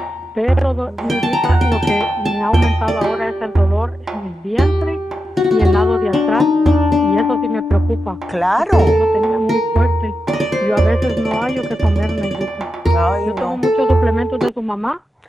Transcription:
Already playing: qanun G5 A#5
0.23 darbuka ka
0.48 darbuka dum
0.73 darbuka ka
0.98 darbuka tek
1.10 qanun G5, darbuka ka
1.23 qanun A5
1.33 qanun A#5
1.44 qanun F#5
1.49 darbuka dum
1.61 qanun G5, darbuka ka
1.72 qanun A5
1.76 darbuka ka
1.83 qanun G5
1.87 qanun G5
2.01 darbuka tek
2.25 qanun A5, darbuka ka
2.53 qanun G5, darbuka dum
2.62 qanun D#5
2.78 darbuka ka
2.88 qanun D5, darbuka ka
3.01 qanun G4, darbuka tek
3.17 darbuka ka
3.55 darbuka dum
3.69 darbuka ka
3.82 darbuka ka
4.07 darbuka tek
4.20 darbuka ka
4.34 darbuka ka
4.58 qanun G4, darbuka dum
4.86 darbuka ka
5.11 darbuka tek
5.25 darbuka ka
5.37 qanun F#4
5.44 qanun F#4
5.51 qanun F#4
5.59 qanun F#4, darbuka dum
5.65 qanun F#4
5.73 qanun F#4, darbuka ka
6.13 qanun D4, darbuka tek
6.28 darbuka ka
6.40 qanun D#4
6.66 qanun D4, darbuka dum
6.92 qanun D4, darbuka ka
7.18 darbuka tek
7.31 darbuka ka
7.71 darbuka dum
7.83 darbuka ka
8.22 darbuka tek
8.34 darbuka ka
8.72 qanun A4, darbuka dum
8.79 qanun A#4
8.87 qanun A4
8.99 darbuka ka
9.23 darbuka tek
9.37 darbuka ka
9.49 qanun A#4
9.76 darbuka dum
9.90 darbuka ka
10.27 qanun D5, darbuka tek
10.33 qanun D#5
10.40 qanun D5, darbuka ka
10.52 qanun C5
10.77 qanun D5, darbuka dum
11.02 qanun D5, darbuka ka
11.09 qanun D5
11.17 qanun D5, darbuka ka
11.25 qanun D5
11.31 qanun D5, darbuka tek
11.42 qanun D5
11.49 qanun D5
11.56 qanun D5
11.63 qanun D5
11.71 qanun D5
11.79 qanun D5, darbuka dum
11.86 qanun D5
11.96 qanun D5, darbuka ka
12.02 qanun D5
12.09 qanun D5, darbuka ka
12.18 qanun D5
12.23 qanun D5
12.31 qanun D5, darbuka tek
12.41 qanun D5
12.48 darbuka ka
12.61 darbuka tek
12.74 darbuka ka
12.85 qanun A#4, darbuka dum
13.12 darbuka ka
13.37 darbuka tek
13.51 darbuka ka
13.63 qanun A4
13.90 darbuka dum
14.03 darbuka ka
14.41 qanun G4, darbuka tek

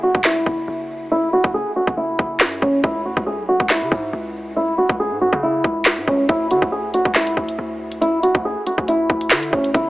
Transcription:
Already playing: 808-style bass F#1
0.03 nylon-string guitar F#4
0.15 808-style bass E1, kick
0.24 nylon-string guitar E4, snare, clap
0.46 808-style bass F#1, kick
0.68 808-style bass F#1
1.12 nylon-string guitar E4
1.33 nylon-string guitar F#4
1.44 808-style bass F#1, kick
1.54 nylon-string guitar G#4
1.76 nylon-string guitar F#4
1.87 808-style bass F#1, kick
1.97 nylon-string guitar E4
2.19 808-style bass F#1, kick
2.40 808-style bass F#2, snare, clap
2.62 808-style bass F#1, nylon-string guitar C#4, kick
2.84 808-style bass C#2, nylon-string guitar E4, kick
3.05 808-style bass D2, nylon-string guitar F#4
3.17 808-style bass C#2, kick
3.26 nylon-string guitar G#4
3.38 808-style bass B1
3.49 nylon-string guitar F#4
3.60 808-style bass C#2, kick
3.69 nylon-string guitar E4, snare, clap
3.82 808-style bass C#3
3.92 808-style bass G#2, kick
4.13 808-style bass C#2
4.56 nylon-string guitar E4
4.78 nylon-string guitar F#4
4.89 808-style bass C#2, kick
5.00 nylon-string guitar G#4
5.11 808-style bass G#2
5.21 nylon-string guitar F#4
5.33 808-style bass C#3, kick
5.43 nylon-string guitar E4
5.64 808-style bass C#2, kick
5.85 snare, clap
5.97 808-style bass G#2
6.08 808-style bass C#2, nylon-string guitar C#4, kick
6.29 808-style bass D2, nylon-string guitar E4, kick, closed hi-hat
6.51 808-style bass D3, nylon-string guitar F#4, closed hi-hat
6.62 808-style bass D2, kick
6.72 nylon-string guitar G#4
6.94 nylon-string guitar F#4, closed hi-hat
7.05 808-style bass C#2, kick
7.15 nylon-string guitar E4, snare, clap, closed hi-hat
7.27 closed hi-hat
7.37 808-style bass D2, kick
7.48 closed hi-hat
7.59 808-style bass D2
7.92 closed hi-hat
8.01 nylon-string guitar E4, closed hi-hat
8.23 nylon-string guitar F#4, closed hi-hat
8.35 808-style bass D2, kick
8.45 nylon-string guitar G#4
8.66 nylon-string guitar F#4, closed hi-hat
8.78 808-style bass D2, kick
8.88 nylon-string guitar E4, closed hi-hat
9.10 808-style bass D2, kick
9.21 closed hi-hat
9.31 808-style bass D3, snare, clap
9.43 closed hi-hat
9.53 808-style bass D2, nylon-string guitar C#4, kick
9.64 closed hi-hat
9.74 808-style bass G1, nylon-string guitar E4, kick, closed hi-hat

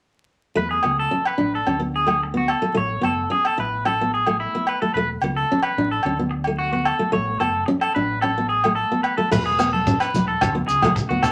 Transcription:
0.55 fretless electric bass E2, steel-string acoustic guitar A3, clean electric guitar B4
0.71 clean electric guitar G#4
0.83 fretless electric bass C#2, steel-string acoustic guitar B3, low agogo
0.99 clean electric guitar A4
1.11 steel-string acoustic guitar C#4
1.25 clean electric guitar B4, low agogo
1.38 fretless electric bass A1, steel-string acoustic guitar D4
1.55 clean electric guitar A4
1.67 fretless electric bass D2, steel-string acoustic guitar C#4, low agogo
1.80 steel-string acoustic guitar B3
1.96 clean electric guitar G#4
2.07 steel-string acoustic guitar A3, low agogo
2.23 muted clean electric guitar stroke
2.34 steel-string acoustic guitar B3, clean electric guitar F#4
2.48 clean electric guitar A4, low agogo
2.62 steel-string acoustic guitar A3
2.74 fretless electric bass A1, steel-string acoustic guitar A3, clean electric guitar C#5
3.01 fretless electric bass F#1, steel-string acoustic guitar B3, clean electric guitar A4, low agogo
3.30 steel-string acoustic guitar C#4, clean electric guitar G#4
3.45 clean electric guitar A4, low agogo
3.58 fretless electric bass A1, steel-string acoustic guitar E4, clean electric guitar B4
3.85 steel-string acoustic guitar C#4, clean electric guitar A4, low agogo
4.01 steel-string acoustic guitar B3
4.14 clean electric guitar G#4
4.26 steel-string acoustic guitar A3, low agogo
4.40 clean electric guitar E4
4.55 steel-string acoustic guitar B3
4.67 clean electric guitar B4, low agogo
4.82 steel-string acoustic guitar A3, clean electric guitar A4
4.94 fretless electric bass E1, steel-string acoustic guitar A3, clean electric guitar B4
5.22 fretless electric bass C#2, steel-string acoustic guitar B3, low agogo
5.37 clean electric guitar A4
5.52 steel-string acoustic guitar C#4
5.62 clean electric guitar B4, low agogo
5.77 fretless electric bass A1, steel-string acoustic guitar D4
5.91 clean electric guitar A4
6.03 fretless electric bass D2, steel-string acoustic guitar C#4, low agogo
6.19 steel-string acoustic guitar B3
6.31 muted clean electric guitar stroke
6.44 steel-string acoustic guitar A3, low agogo
6.58 clean electric guitar F#4
6.73 steel-string acoustic guitar B3, clean electric guitar F#4
6.85 clean electric guitar A4, low agogo
6.99 steel-string acoustic guitar A3
7.12 fretless electric bass A1, steel-string acoustic guitar A3, clean electric guitar C#5
7.40 fretless electric bass F#1, steel-string acoustic guitar B3, clean electric guitar A4, low agogo
7.66 steel-string acoustic guitar C#4, muted clean electric guitar stroke
7.81 clean electric guitar A4, low agogo
7.95 fretless electric bass A1, steel-string acoustic guitar D4, clean electric guitar B4
8.21 steel-string acoustic guitar C#4, clean electric guitar A4, low agogo
8.38 steel-string acoustic guitar B3
8.49 clean electric guitar G#4
8.64 steel-string acoustic guitar A3, low agogo
8.75 clean electric guitar A4
8.92 steel-string acoustic guitar B3
9.03 clean electric guitar B4, low agogo
9.17 steel-string acoustic guitar A3, clean electric guitar A4
9.31 fretless electric bass E1, steel-string acoustic guitar A3, clean electric guitar B4, kick, crash, shekere
9.46 clean electric guitar G#4
9.59 steel-string acoustic guitar B3, cross-stick, closed hi-hat, low agogo, shekere
9.73 clean electric guitar A4, high conga
9.87 steel-string acoustic guitar C#4, kick, shekere
10.00 clean electric guitar B4, cross-stick, low agogo
10.14 fretless electric bass E1, muted steel-string acoustic guitar stroke, closed hi-hat, high conga, low conga, shekere
10.28 clean electric guitar A4
10.41 fretless electric bass D2, steel-string acoustic guitar C#4, kick, cross-stick, low agogo, shekere
10.55 steel-string acoustic guitar B3
10.68 fretless electric bass C#2, clean electric guitar G#4, closed hi-hat, shekere
10.82 steel-string acoustic guitar A3, cross-stick, high conga, low conga, low agogo
10.96 muted clean electric guitar stroke, kick, shekere
11.09 fretless electric bass D2, steel-string acoustic guitar B3, clean electric guitar F#4
11.22 fretless electric bass C#2, clean electric guitar A4, cross-stick, closed hi-hat, low conga, low agogo, shekere

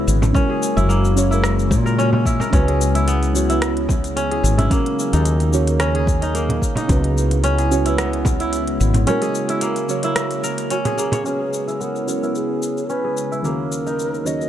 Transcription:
Already playing: ambient pad C#3 G#3 B3 E4, kora B3 C#4 E4 G#4, synth keys C#4 F#4 B4 C#5, singing bowl C#5
0.07 fretless electric bass G#1, cabasa
0.22 frame drum, cabasa
0.33 ambient pad C#3 A#3 F#4, synth keys C#4 F#4, kora C#4, kick, frame drum, cabasa
0.37 synth keys A#4
0.50 kora G#4
0.63 cabasa
0.77 fretless electric bass F#1, kora E4, cabasa
0.89 kora A#3, cabasa
1.05 cabasa
1.16 synth keys C#4 F#4 C#5, cabasa
1.30 synth keys C#4 F#4, kora E4, cabasa
1.34 synth keys A#4
1.44 cross-stick, cabasa
1.59 cabasa
1.71 fretless electric bass A#2, kick, cabasa
1.86 kora A#4, cabasa
1.98 kora C#4, cabasa
2.13 kora C#4, frame drum
2.25 kora E4, kick, cabasa
2.40 kora A#4, frame drum, cabasa
2.51 fretless electric bass C#2, ambient pad B3 E4, synth keys C#4 F#4, kora C#4, kick, closed hi-hat, frame drum, cabasa
2.55 synth keys B4
2.68 kora G#4, closed hi-hat
2.81 cabasa
2.95 kora E4, closed hi-hat, cabasa
3.08 kora B3, closed hi-hat, cabasa
3.23 closed hi-hat, cabasa
3.34 synth keys C#4 F#4 C#5, cabasa
3.47 synth keys C#4 F#4, kora E4, closed hi-hat, cabasa
3.51 synth keys B4
3.62 cross-stick, closed hi-hat, cabasa
3.77 closed hi-hat
3.89 kick, frame drum, cabasa
4.04 closed hi-hat, cabasa
4.16 kora C#4, closed hi-hat, cabasa
4.31 kora G#4, closed hi-hat
4.43 fretless electric bass G#1, cabasa
4.58 kora E4, closed hi-hat, frame drum, cabasa
4.70 ambient pad F#3 A#3 D#4, kora A#3, synth keys C#4 F#4 A#4, kick, closed hi-hat, frame drum, cabasa
4.86 closed hi-hat
4.99 cabasa
5.13 fretless electric bass D#2, kora D#4, closed hi-hat, cabasa
5.25 closed hi-hat, cabasa
5.40 closed hi-hat, cabasa
5.52 synth keys C#4 F#4 C#5, cabasa
5.66 synth keys C#4 F#4 A#4, closed hi-hat, cabasa
5.80 kora C#4, cross-stick, closed hi-hat, cabasa
5.95 kora G#4, closed hi-hat
6.07 kick, cabasa
6.22 kora D#4, closed hi-hat, cabasa
6.35 kora A#3, closed hi-hat, cabasa
6.49 closed hi-hat, frame drum
6.62 kick, cabasa
6.75 kora D#4, closed hi-hat, frame drum, cabasa
6.87 fretless electric bass C#2, ambient pad G#3 B3 E4, synth keys C#4 F#4 B4, kick, closed hi-hat, frame drum, cabasa
7.04 closed hi-hat
7.18 cabasa
7.31 closed hi-hat, cabasa
7.44 kora C#4, closed hi-hat, cabasa
7.58 kora G#4, closed hi-hat, cabasa
7.71 synth keys C#4 F#4 C#5, cabasa
7.84 synth keys C#4 F#4, kora E4, closed hi-hat, cabasa
7.88 synth keys B4
7.98 kora B3, cross-stick, closed hi-hat, cabasa
8.13 closed hi-hat
8.25 kick, frame drum, cabasa
8.40 kora E4, closed hi-hat, cabasa
8.53 closed hi-hat, cabasa
8.67 closed hi-hat
8.80 fretless electric bass G#1, cabasa
8.94 closed hi-hat, frame drum, cabasa
9.06 ambient pad A#3 F#4, synth keys C#4 F#4 A#4, kora C#4, closed hi-hat, frame drum, cabasa
9.22 kora G#4, closed hi-hat, cabasa
9.35 cabasa
9.49 kora E4, closed hi-hat, cabasa
9.61 kora A#3, closed hi-hat, cabasa
9.76 closed hi-hat, cabasa
9.88 synth keys C#4 F#4 C#5, cabasa
10.02 synth keys C#4 F#4, kora E4, closed hi-hat, cabasa
10.06 synth keys A#4
10.16 cross-stick, closed hi-hat, cabasa
10.31 closed hi-hat, cabasa
10.43 kora A#4, cabasa
10.58 closed hi-hat, cabasa
10.70 kora C#4, native american-style wooden flute F#4, closed hi-hat, cabasa
10.85 kora G#4, closed hi-hat, frame drum, cabasa
10.98 kora A#3, native american-style wooden flute G#4, cabasa
11.12 kora C#5, closed hi-hat, frame drum, cabasa
11.23 ambient pad C#3 G#3 B3 E4, synth keys C#4 F#4 B4, kora C#4, native american-style wooden flute G#4, singing bowl C#5, cabasa
11.40 kora G#4
11.53 cabasa
11.68 kora E4, cabasa
11.80 kora B3, native american-style wooden flute A#4, cabasa
11.96 cabasa
12.06 synth keys C#4 F#4 C#5, cabasa
12.20 synth keys C#4 F#4, kora E4, cabasa
12.24 synth keys B4
12.35 native american-style wooden flute G#4, cabasa
12.62 cabasa
12.77 cabasa
12.89 kora C#4, native american-style wooden flute B4, cabasa
13.04 kora G#4
13.17 cabasa
13.32 kora E4, cabasa
13.42 synth keys D#3 C#4 F#4 A#4, ambient pad A#3 D#4 F#4, kora A#3, native american-style wooden flute A#4, cabasa
13.72 cabasa
13.86 kora D#4, cabasa
13.99 cabasa
14.14 cabasa
14.25 synth keys D#3 C#4 F#4 C#5, native american-style wooden flute D#5, cabasa
14.39 synth keys D#3 C#4 F#4 A#4, cabasa

